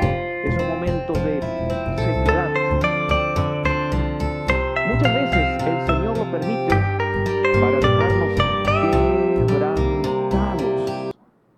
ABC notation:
X:1
M:4/4
L:1/16
Q:"Swing 16ths" 1/4=108
K:Cmix
V:1 name="Clean electric guitar"
F6 z8 z2 | A2 c2 d2 d4 c2 z4 | c2 e2 f2 f4 e2 z4 | G2 B3 c3 d B3 d2 e2- |
e12 z4 |]
V:2 name="Steel-string acoustic guitar" clef=bass
F,4 C2 C2 F,2 E2 C2 A2 | D,4 F,2 C2 D,2 D2 F,2 A2 | C,4 F,2 C2 C,2 F2 F,2 G2 | G,,4 G,2 B,2 G,,2 D2 G,2 G2 |
C,4 G,2 B,2 C,2 E2 G,2 G2 |]
V:3 name="Double bass" clef=bass
F,,,3 E,,,3 F,,,2 F,,,2 E,,, E,,, z F,,, B,,, C,, | D,,3 D,,3 D,,2 F,,2 D,,2 C,,2 D,,2 | C,,3 B,,,3 C,,4 C,,4 z2 | G,,,3 G,,,3 G,,,2 B,,,2 G,,,2 F,,,2 G,,,2 |
C,,3 B,,,3 C,,4 C,,4 z2 |]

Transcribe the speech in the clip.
esos momentos de sequedad? Muchas veces el Señor lo permite para dejarnos quebrantados,